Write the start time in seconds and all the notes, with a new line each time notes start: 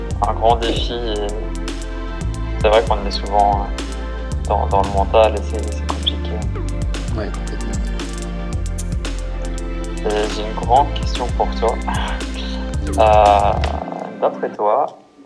Already playing: F3 A#3 D4 G4 A#4
0.11 F1, kick, closed hi-hat
0.16 E4
0.24 closed hi-hat
0.29 C4
0.47 A4 C5, kick, closed hi-hat
0.63 snare
0.76 kick, closed hi-hat
1.16 closed hi-hat
1.29 closed hi-hat
1.55 closed hi-hat
1.69 snare, closed hi-hat
1.82 closed hi-hat
2.21 A1 G3, kick, closed hi-hat
2.34 closed hi-hat
2.61 kick, closed hi-hat
2.74 snare, closed hi-hat
2.87 kick, closed hi-hat
3.13 closed hi-hat
3.26 closed hi-hat
3.40 closed hi-hat
3.53 kick
3.79 snare, closed hi-hat
3.92 closed hi-hat
4.32 D2 F3, kick, closed hi-hat
4.38 D4
4.45 closed hi-hat
4.71 kick, closed hi-hat
4.76 kick
4.80 kick
4.84 kick, snare, closed hi-hat
4.89 kick
4.93 kick
4.97 kick, closed hi-hat
5.24 closed hi-hat
5.37 closed hi-hat
5.50 closed hi-hat
5.55 closed hi-hat
5.59 closed hi-hat
5.63 closed hi-hat
5.68 closed hi-hat
5.72 closed hi-hat
5.90 snare, closed hi-hat
6.03 closed hi-hat
6.42 G1, kick, closed hi-hat
6.52 A#3 G4, high tom
6.69 closed hi-hat
6.82 kick, closed hi-hat
6.95 snare, closed hi-hat
7.00 D5
7.08 kick, closed hi-hat
7.11 kick
7.15 kick
7.18 kick
7.34 closed hi-hat
7.47 closed hi-hat
7.61 closed hi-hat
7.74 kick, cabasa
7.87 closed hi-hat
8.00 snare, closed hi-hat
8.05 closed hi-hat
8.09 closed hi-hat
8.13 closed hi-hat
8.18 closed hi-hat
8.22 closed hi-hat
8.53 F1, kick, closed hi-hat
8.63 C4, closed hi-hat
8.79 cabasa
8.85 E4 A4
8.92 kick, closed hi-hat
9.05 snare, closed hi-hat
9.18 C5, closed hi-hat
9.45 closed hi-hat
9.58 closed hi-hat
9.84 closed hi-hat
9.97 closed hi-hat
10.11 snare, closed hi-hat
10.17 snare
10.24 snare, closed hi-hat
10.30 snare
10.63 A1 G3, kick, closed hi-hat
10.76 closed hi-hat, high tom
11.03 kick, closed hi-hat
11.16 snare, closed hi-hat
11.29 kick, closed hi-hat
11.69 closed hi-hat
11.82 closed hi-hat
11.95 kick, cabasa
12.08 closed hi-hat
12.21 snare, closed hi-hat
12.34 closed hi-hat
12.74 D2 F3, kick, closed hi-hat
12.87 closed hi-hat, high tom
12.94 D4, closed hi-hat, cabasa
13.00 closed hi-hat
13.07 closed hi-hat
13.13 kick, closed hi-hat
13.26 snare, closed hi-hat
13.40 kick, closed hi-hat
13.44 kick
13.48 kick
13.53 kick
13.57 kick
13.61 kick
13.66 closed hi-hat
13.79 G3
14.12 A#4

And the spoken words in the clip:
grand défi c'est vrai qu'on est souvent euh, dans, dans, le mental et c'est compliqué. Ouais, complètement. Et j'ai une grande question pour toi. Dis-moi. D'après toi,